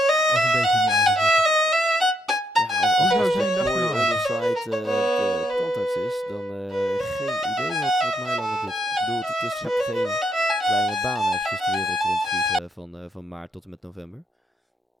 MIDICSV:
0, 0, Header, 1, 2, 480
1, 0, Start_track
1, 0, Tempo, 554017
1, 1254, Time_signature, 3, 2, 24, 8
1, 3187, Tempo, 608519
1, 5587, Tempo, 561272
1, 7987, Tempo, 547445
1, 10669, End_track
2, 0, Start_track
2, 0, Title_t, "Violin"
2, 0, Program_c, 0, 40
2, 77, Note_on_c, 0, 75, 98
2, 308, Note_off_c, 0, 75, 0
2, 311, Note_on_c, 0, 76, 94
2, 545, Note_off_c, 0, 76, 0
2, 547, Note_on_c, 0, 78, 95
2, 774, Note_on_c, 0, 80, 92
2, 780, Note_off_c, 0, 78, 0
2, 891, Note_off_c, 0, 80, 0
2, 919, Note_on_c, 0, 78, 85
2, 1021, Note_on_c, 0, 76, 95
2, 1026, Note_off_c, 0, 78, 0
2, 1252, Note_off_c, 0, 76, 0
2, 1257, Note_on_c, 0, 75, 91
2, 1490, Note_on_c, 0, 76, 88
2, 1496, Note_off_c, 0, 75, 0
2, 1733, Note_off_c, 0, 76, 0
2, 1739, Note_on_c, 0, 78, 87
2, 1808, Note_off_c, 0, 78, 0
2, 1982, Note_on_c, 0, 80, 83
2, 2051, Note_off_c, 0, 80, 0
2, 2214, Note_on_c, 0, 82, 89
2, 2262, Note_off_c, 0, 82, 0
2, 2344, Note_on_c, 0, 80, 82
2, 2448, Note_on_c, 0, 78, 93
2, 2457, Note_off_c, 0, 80, 0
2, 2695, Note_off_c, 0, 78, 0
2, 2696, Note_on_c, 0, 71, 78
2, 2940, Note_off_c, 0, 71, 0
2, 2941, Note_on_c, 0, 73, 79
2, 3177, Note_on_c, 0, 75, 75
2, 3186, Note_off_c, 0, 73, 0
2, 3401, Note_on_c, 0, 76, 76
2, 3411, Note_off_c, 0, 75, 0
2, 3522, Note_off_c, 0, 76, 0
2, 3528, Note_on_c, 0, 75, 69
2, 3635, Note_on_c, 0, 73, 72
2, 3647, Note_off_c, 0, 75, 0
2, 3760, Note_off_c, 0, 73, 0
2, 3767, Note_on_c, 0, 71, 56
2, 3880, Note_on_c, 0, 70, 63
2, 3884, Note_off_c, 0, 71, 0
2, 3929, Note_off_c, 0, 70, 0
2, 4008, Note_on_c, 0, 73, 60
2, 4057, Note_off_c, 0, 73, 0
2, 4115, Note_on_c, 0, 59, 57
2, 4116, Note_on_c, 0, 73, 71
2, 4583, Note_off_c, 0, 59, 0
2, 4605, Note_off_c, 0, 73, 0
2, 4619, Note_on_c, 0, 71, 55
2, 5348, Note_off_c, 0, 71, 0
2, 5577, Note_on_c, 0, 71, 56
2, 5806, Note_off_c, 0, 71, 0
2, 5823, Note_on_c, 0, 73, 62
2, 6065, Note_off_c, 0, 73, 0
2, 6066, Note_on_c, 0, 75, 69
2, 6187, Note_off_c, 0, 75, 0
2, 6192, Note_on_c, 0, 78, 62
2, 6311, Note_off_c, 0, 78, 0
2, 6316, Note_on_c, 0, 76, 61
2, 6433, Note_off_c, 0, 76, 0
2, 6438, Note_on_c, 0, 80, 68
2, 6546, Note_on_c, 0, 78, 65
2, 6553, Note_off_c, 0, 80, 0
2, 6667, Note_off_c, 0, 78, 0
2, 6684, Note_on_c, 0, 76, 57
2, 6788, Note_on_c, 0, 75, 60
2, 6799, Note_off_c, 0, 76, 0
2, 6911, Note_off_c, 0, 75, 0
2, 6912, Note_on_c, 0, 76, 61
2, 7024, Note_on_c, 0, 69, 65
2, 7030, Note_off_c, 0, 76, 0
2, 7263, Note_off_c, 0, 69, 0
2, 7272, Note_on_c, 0, 80, 70
2, 7505, Note_off_c, 0, 80, 0
2, 7508, Note_on_c, 0, 78, 63
2, 7742, Note_on_c, 0, 76, 58
2, 7747, Note_off_c, 0, 78, 0
2, 7979, Note_off_c, 0, 76, 0
2, 7979, Note_on_c, 0, 75, 64
2, 8105, Note_off_c, 0, 75, 0
2, 8107, Note_on_c, 0, 71, 61
2, 8224, Note_on_c, 0, 73, 67
2, 8226, Note_off_c, 0, 71, 0
2, 8347, Note_off_c, 0, 73, 0
2, 8357, Note_on_c, 0, 71, 54
2, 8460, Note_on_c, 0, 75, 68
2, 8471, Note_off_c, 0, 71, 0
2, 8583, Note_off_c, 0, 75, 0
2, 8592, Note_on_c, 0, 78, 64
2, 8698, Note_on_c, 0, 76, 67
2, 8712, Note_off_c, 0, 78, 0
2, 8823, Note_off_c, 0, 76, 0
2, 8836, Note_on_c, 0, 80, 66
2, 8949, Note_on_c, 0, 78, 70
2, 8956, Note_off_c, 0, 80, 0
2, 9191, Note_off_c, 0, 78, 0
2, 9194, Note_on_c, 0, 80, 67
2, 9432, Note_on_c, 0, 81, 79
2, 9434, Note_off_c, 0, 80, 0
2, 9554, Note_off_c, 0, 81, 0
2, 9564, Note_on_c, 0, 80, 67
2, 9676, Note_on_c, 0, 76, 70
2, 9682, Note_off_c, 0, 80, 0
2, 9798, Note_off_c, 0, 76, 0
2, 9815, Note_on_c, 0, 78, 67
2, 9924, Note_off_c, 0, 78, 0
2, 9924, Note_on_c, 0, 80, 71
2, 10157, Note_on_c, 0, 81, 80
2, 10158, Note_off_c, 0, 80, 0
2, 10385, Note_on_c, 0, 80, 77
2, 10392, Note_off_c, 0, 81, 0
2, 10619, Note_off_c, 0, 80, 0
2, 10634, Note_on_c, 0, 78, 71
2, 10669, Note_off_c, 0, 78, 0
2, 10669, End_track
0, 0, End_of_file